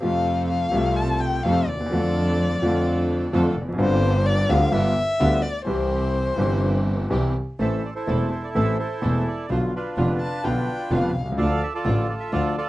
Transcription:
0.00 F2 C3 F3 A3 C4 F4 A4 F5
0.04 F4
0.49 F5
0.72 C2 C3 F3 A3 C4 F4 A4
0.76 F4
0.96 A5
1.20 G5
1.43 F2 C3 F3 A3 C4 F4 A4 F5
1.68 D#2 D5
1.74 D2
1.80 D#2
1.86 E2
1.91 F2 D3 F3 A3 D4 F4 A4
1.95 F4
2.61 F2 D3 F3 A3 D4 F4 A4
3.32 F2 D3 F3 A3 D4 F4 A4
3.57 F1
3.61 E2
3.68 F2
3.73 F#2 D3
3.78 G1 G2 G3 C4 F4 G4 C5
4.26 D5
4.49 D2 D3 G3 C4 F4 G4 F5
4.72 G1 G2 D3 G3 B3 F4 G4 E5
5.19 D2 D3 G3 B3 F4 G4
5.42 D5
5.65 C2 C3 E3 G3 C4 E4 G4 C5
6.36 G1 G2 E3 G3 C4 E4 G4
6.40 G4
7.10 C2 C3 E3 G3 C4 E4 G4
7.59 A1 A2 E3 A3 C4 E4 A4 C5 E5
7.85 D5
7.95 E4 A4 C5
8.07 E1 E2 E3 A3 C4 E4 A4
8.31 C5
8.44 D5
8.55 A1 A2 E3 A3 C4 E4 A4 C5 E5
8.79 E4 A4 C5
9.01 E1 E2 E3 A3 C4 E4 A4
9.28 D5
9.49 B1 B2 D3 F3 B3 D4 F4 C5
9.76 D4 F4 B4
9.97 F1 F2 D3 F3 B3 D4 F4
10.21 A5
10.44 B1 B2 D3 F3 B3 D4 F4 G5
10.90 F1 F2 D3 F3 B3 D4 F4 F5
11.15 C2
11.21 B1
11.25 C2
11.32 C#2
11.37 D2 D3 F3 A3 D4 F4 A4 D5 F5
11.63 E5
11.74 F4 A4 D5
11.84 A1 A2 D3 F3 A3 D4 F4
12.10 D5
12.20 E5
12.32 D2 D3 F3 A3 D4 F4 A4 D5 F5
12.57 F4 A4 D5

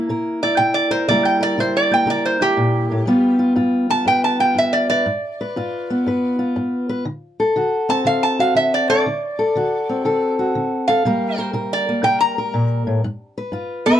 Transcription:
Already playing: A#3 E4
0.09 C3 A#4
0.43 E4 D5
0.57 C3 G5
0.74 D5
0.91 A#4 C5
1.08 C#3 G3 A#3 E4 A#4 D5
1.25 G5
1.41 A#4 D5
1.58 C#3 E4 C5
1.77 D5
1.91 A#3 G5
2.06 C#3 A#4
2.10 D5
2.26 C5
2.41 E4 G4
2.57 A#2
2.91 A2
3.06 G2 G3 B3 F4
3.39 F4
3.56 G2 F4
3.90 B3 A5
4.05 G2 B4 G5
4.24 A5
4.40 F4 G5
4.55 G2 E5
4.73 D5
4.90 B4 D5
5.06 G2
5.41 B4
5.56 G2 F4
5.90 B3
6.06 G2 B4
6.39 F4
6.56 G2
6.89 B4
7.05 D3
7.40 A4
7.56 D3 F#4
7.89 C4 A5
8.05 D3 A4 F5
8.23 A5
8.39 F#4 F5
8.55 D3 E5
8.74 D5
8.89 A4 D5
9.06 D3
9.39 A4
9.55 D3 F#4
9.89 C4
10.05 D3 A4
10.39 F#4
10.55 D3
10.88 A4 F5
11.05 C3 G3 A#3 A#4
11.38 A#4 C5
11.53 C3 A#4
11.73 D5
11.89 A#3
12.03 C3 A#4 G5
12.21 A#5
12.38 A#4
12.54 A#2
12.87 A2
13.04 G2
13.38 B4
13.52 G2 F4
13.86 B3 B4 E5

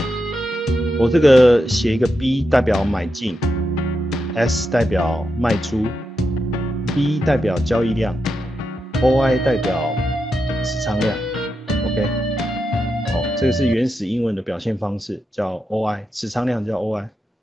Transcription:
Already playing: G#1 G#3 B3 F#4
0.00 G#4
0.34 A#4
0.52 snare
0.67 D#2 A#3 B3 F#4, kick, closed hi-hat
1.36 snare, closed hi-hat
1.71 G#2, kick, snare
2.05 G#1, kick, closed hi-hat
2.23 muted fingered electric bass stroke
2.39 D#2
2.74 snare, closed hi-hat
3.27 muted fingered electric bass stroke, snare
3.42 D#2 D#3 F#3 C#4 F4, kick, closed hi-hat
3.61 muted clean electric guitar stroke
3.77 D#3 F#3 C#4 F4
3.95 muted clean electric guitar stroke
4.12 snare, closed hi-hat
4.30 muted clean electric guitar stroke
4.45 D#2 D#3 F#3 C#4 F4, kick
4.64 muted fingered electric bass stroke, muted clean electric guitar stroke
4.80 D#2, muted clean electric guitar stroke, kick, closed hi-hat
4.99 D#3 F#3 C#4 F4
5.15 muted clean electric guitar stroke
5.50 D#3 F#3 C#4 F4, snare, closed hi-hat
5.68 muted clean electric guitar stroke
5.84 D#3 F#3 C#4 F4
6.02 muted clean electric guitar stroke
6.18 A#1 F#3 C#4 F4, kick, closed hi-hat
6.37 muted clean electric guitar stroke
6.53 D#3 F#3 C#4 F4
6.71 muted clean electric guitar stroke
6.88 snare, closed hi-hat
7.06 muted clean electric guitar stroke
7.21 D#3 F#3 C#4 F4, kick
7.40 muted clean electric guitar stroke
7.56 D#2, muted clean electric guitar stroke, kick, closed hi-hat
7.74 D#3 F#3 C#4 F4, muted fingered electric bass stroke
7.91 A#1, muted clean electric guitar stroke
8.25 D#3 F#3 C#4 F4, snare, closed hi-hat
8.43 muted clean electric guitar stroke
8.59 D#3 F#3 C#4 F4
8.77 muted clean electric guitar stroke, muted fingered electric bass stroke
8.94 B1 A#2 B2 F#3 A#3 C#4 D#4 D#5, kick, closed hi-hat
9.12 muted clean electric guitar stroke
9.28 B2 F#3 A#3 D#4
9.47 muted clean electric guitar stroke
9.63 F5, snare, closed hi-hat
9.81 muted clean electric guitar stroke
9.97 B1 B2 F#3 A#3 D#4, kick
10.15 muted clean electric guitar stroke, muted fingered electric bass stroke
10.32 B1 D#5, muted clean electric guitar stroke, kick, closed hi-hat
10.49 B2 F#3 A#3 D#4
10.66 muted clean electric guitar stroke
11.00 B2 F#3 A#3 D#4 B4, snare, closed hi-hat
11.18 muted clean electric guitar stroke
11.34 B2 F#3 A#3 D#4 A#4
11.53 muted clean electric guitar stroke
11.68 A#1 A#2 G#3 A#3 C#4 D4 D5, kick, closed hi-hat
11.88 muted clean electric guitar stroke
12.04 A#2 G#3 C#4 D4
12.22 muted clean electric guitar stroke
12.38 F5, snare, closed hi-hat
12.56 muted clean electric guitar stroke
12.72 A#2 G#3 C#4 D4, kick, snare
12.90 muted clean electric guitar stroke
13.05 A#1 D5, muted clean electric guitar stroke, kick, closed hi-hat
13.24 A#2 G#3 C#4 D4
13.41 F2, muted clean electric guitar stroke

